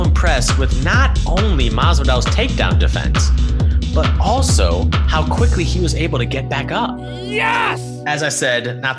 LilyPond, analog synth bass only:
\new Staff \with { instrumentName = "Analog synth bass" } { \clef bass \time 4/4 \key b \dorian \tempo 4 = 135 r16 fis,,16 fis,,16 e,,16 r16 fis,,16 fis,,16 fis,,16 r16 fis,,16 fis,,16 fis,,16 r16 fis,,16 fis,,16 fis,,16 | r16 b,,16 b,,16 a,,16 r16 b,,16 b,,16 b,,16 r16 b,,16 b,,16 b,,16 r16 b,,16 b,,16 b,,16 | r16 e,16 e,16 d,16 r16 e,16 e,16 e,16 r16 e,16 e,16 e,16 r16 e,,16 e,16 e,16 | b,,2. r4 |
r1 | }